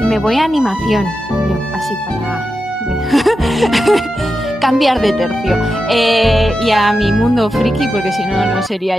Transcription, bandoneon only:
0.03 0.14 E5 medium
0.29 0.40 E5 medium
0.55 1.02 B5 medium
1.06 1.29 A5 medium
1.30 1.57 D5 medium
1.60 2.07 A5 medium
2.12 2.17 G5 medium
2.24 3.10 F#5 medium
3.43 3.54 A#4 medium
3.68 4.15 F5 medium
4.19 4.45 D#5 medium
4.46 4.57 D5 medium
4.71 4.82 C5 medium
4.97 5.22 D#5 medium
5.22 5.48 G5 medium
5.46 5.71 F#5 medium
5.73 5.99 E5 medium
5.99 6.23 D#5 medium
6.23 6.50 C#5 medium
6.49 6.73 E5 medium
6.74 7.23 G#5 medium
7.54 7.65 C5 medium
7.80 8.28 G5 medium
8.31 8.57 F#5 medium
8.54 8.66 D5 medium

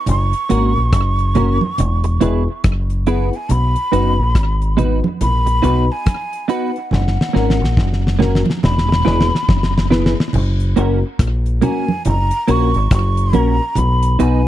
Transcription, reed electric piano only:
0.50 0.76 A#3 medium
0.50 0.76 C#4 medium
0.50 0.76 F#4 medium
0.50 0.76 A#4 medium
1.35 1.61 A#3 medium
1.35 1.62 C#4 medium
1.35 1.62 F#4 medium
1.35 1.62 A#4 medium
2.21 2.47 B3 medium
2.21 2.47 E4 medium
2.21 2.47 G#4 medium
2.21 2.48 B4 medium
3.07 3.33 B3 medium
3.07 3.33 E4 medium
3.07 3.33 G#4 medium
3.07 3.33 B4 medium
3.92 4.18 B3 medium
3.92 4.18 D#4 medium
3.92 4.19 F#4 medium
3.92 4.19 B4 loud
4.78 5.04 B3 medium
4.78 5.04 D#4 medium
4.78 5.04 F#4 medium
4.78 5.04 B4 medium
5.64 5.89 B3 medium
5.64 5.89 D#4 medium
5.64 5.90 F#4 medium
5.64 5.90 B4 medium
6.49 6.75 B3 medium
6.49 6.75 D#4 medium
6.49 6.75 F#4 medium
6.49 6.76 B4 medium
7.34 7.60 A#3 medium
7.34 7.61 C#4 medium
7.34 7.61 F#4 medium
7.34 7.61 A#4 medium
8.20 8.46 A#3 medium
8.20 8.46 C#4 medium
8.20 8.46 F#4 medium
8.20 8.47 A#4 medium
9.06 9.32 B3 medium
9.06 9.32 E4 medium
9.06 9.32 G#4 medium
9.06 9.32 B4 medium
9.90 10.17 B3 medium
9.90 10.17 E4 medium
9.90 10.17 G#4 medium
9.90 10.17 B4 medium
10.76 11.02 A#3 medium
10.76 11.03 C#4 medium
10.76 11.03 F#4 medium
10.76 11.03 A#4 medium
11.62 11.88 A#3 medium
11.62 11.88 C#4 medium
11.62 11.88 F#4 medium
11.62 11.89 A#4 medium
12.47 12.74 A#3 medium
12.47 12.74 C#4 medium
12.47 12.74 F#4 medium
12.47 12.74 A#4 medium
13.33 13.59 A#3 medium
13.33 13.59 C#4 medium
13.33 13.59 F#4 medium
13.33 13.60 A#4 loud
14.19 14.45 B3 medium
14.19 14.45 D#4 medium
14.19 14.45 F#4 medium
14.19 14.46 B4 loud

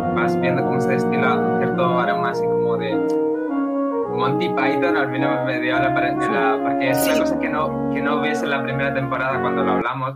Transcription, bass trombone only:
0.00 0.58 G#1 soft
0.56 2.03 A#1 soft
2.33 2.82 A#1 soft
4.05 4.52 B1 soft
5.74 6.21 C#2 soft
6.89 7.39 D#2 soft
7.49 8.00 C#2 soft
8.69 9.20 C#2 soft
9.30 9.81 F#1 soft

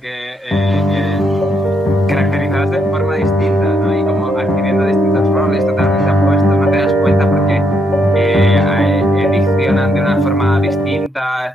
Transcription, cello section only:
0.52 0.60 G2 soft
0.85 0.93 G2 soft
1.19 1.27 G2 soft
1.51 1.59 G2 soft
1.85 1.93 G2 soft
2.18 2.26 G2 soft
2.51 2.59 G2 soft
2.85 2.93 G2 soft
3.18 3.26 G2 soft
3.52 3.60 G2 soft
3.84 3.92 G2 soft
4.16 4.24 G2 soft
4.50 4.58 G2 soft
4.82 4.90 G2 soft
5.15 5.23 G2 soft
5.46 5.54 G2 medium
5.78 5.86 G2 soft
6.11 6.19 G2 soft
6.42 6.50 G2 medium
6.74 6.82 G2 soft
7.06 7.14 G2 medium
7.38 7.46 G2 medium
7.71 7.79 G2 soft
8.03 8.11 G2 soft
8.37 8.45 G2 medium
8.70 8.78 G2 soft
9.03 9.11 G2 soft
9.36 9.44 G2 soft
9.70 9.78 G2 soft
10.06 10.14 G2 soft
10.42 10.50 G2 soft
10.80 10.88 G2 soft

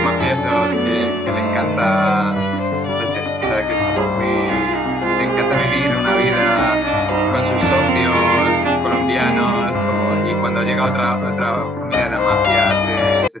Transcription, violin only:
0.00 0.22 A#4 medium
0.20 0.72 A4 soft
0.73 1.28 D5 soft
1.26 1.75 C5 soft
1.80 2.10 D5 soft
2.08 2.33 C5 soft
2.33 2.60 B4 soft
2.60 2.86 C5 soft
2.87 3.16 D5 soft
3.14 3.40 D#5 soft
3.41 3.98 D#5 soft
3.97 4.48 C5 soft
4.48 5.03 G#4 soft
5.02 5.55 C5 soft
5.54 6.59 D5 soft
6.58 7.11 D#5 soft
7.10 7.61 C5 soft
7.62 8.64 A#4 medium
8.66 9.71 G#4 soft
9.74 11.62 C5 soft
11.92 12.00 D#5 medium
12.19 12.46 C5 medium
12.45 12.72 F5 medium
12.71 12.99 D#5 medium
12.97 13.23 D5 medium
13.24 13.28 C5 medium

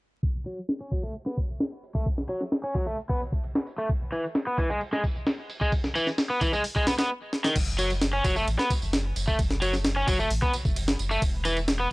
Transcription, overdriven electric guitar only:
0.46 0.57 F#3 medium
0.81 0.91 C#4 medium
0.92 1.01 F#3 medium
1.03 1.13 A3 medium
1.26 1.35 B3 medium
1.95 2.04 A3 medium
2.29 2.40 F#3 medium
2.64 2.74 C#4 medium
2.75 2.84 F#3 medium
2.87 2.96 A3 medium
3.09 3.19 B3 medium
3.78 3.87 A3 medium
4.12 4.23 E3 medium
4.47 4.57 B3 medium
4.58 4.68 E3 medium
4.70 4.79 G#3 medium
4.93 5.02 G#3 loud
5.61 5.71 G#3 medium
5.96 6.07 E3 medium
6.30 6.40 B3 medium
6.41 6.51 E3 medium
6.53 6.62 G#3 medium
6.76 6.85 G#3 loud
6.87 6.93 B3 loud
6.99 7.09 B3 loud
7.44 7.54 D#3 medium
7.79 7.90 F#3 medium
8.13 8.23 C#4 medium
8.24 8.34 F#3 loud
8.36 8.45 A3 medium
8.59 8.68 B3 loud
9.28 9.37 A3 medium
9.62 9.73 F#3 medium
9.96 10.06 C#4 medium
10.08 10.17 F#3 loud
10.19 10.29 A3 medium
10.42 10.51 B3 loud
11.11 11.20 A3 medium
11.45 11.56 E3 medium
11.80 11.90 B3 medium

